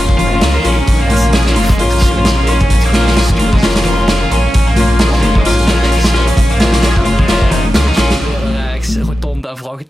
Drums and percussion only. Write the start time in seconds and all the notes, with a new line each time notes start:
0.09 kick
0.18 closed hi-hat, low conga
0.31 high conga
0.41 snare, closed hi-hat
0.64 closed hi-hat
0.87 kick, closed hi-hat
1.10 closed hi-hat, high conga
1.33 snare, closed hi-hat
1.46 snare
1.56 closed hi-hat, high conga
1.69 kick, low conga
1.79 closed hi-hat
1.92 closed hi-hat
2.02 kick, closed hi-hat
2.15 high conga
2.25 snare, closed hi-hat
2.47 closed hi-hat
2.61 kick
2.70 kick, closed hi-hat
2.83 closed hi-hat
2.93 snare, closed hi-hat, high conga
3.07 snare
3.17 snare, closed hi-hat
3.30 kick
3.39 closed hi-hat, high conga
3.53 kick, low conga
3.63 snare, closed hi-hat
3.76 snare, closed hi-hat
3.85 closed hi-hat, low conga
3.98 high conga
4.08 snare, closed hi-hat
4.31 closed hi-hat
4.54 kick, closed hi-hat
4.76 closed hi-hat, high conga
4.99 snare, closed hi-hat
5.13 snare
5.21 closed hi-hat, high conga
5.35 kick, low conga
5.45 closed hi-hat
5.59 closed hi-hat
5.68 snare, closed hi-hat
5.81 snare, high conga
5.92 closed hi-hat
6.04 snare, closed hi-hat
6.14 snare
6.27 closed hi-hat
6.36 kick, closed hi-hat, low conga
6.50 closed hi-hat
6.59 snare, closed hi-hat, high conga
6.72 snare, closed hi-hat
6.83 snare, closed hi-hat
6.96 kick
7.05 closed hi-hat, high conga
7.19 kick, low conga
7.28 snare, closed hi-hat
7.42 kick
7.51 closed hi-hat, low conga
7.64 high conga
7.74 snare, closed hi-hat
7.97 snare, closed hi-hat
8.10 snare, closed hi-hat
8.42 high conga
8.88 high conga
9.03 low conga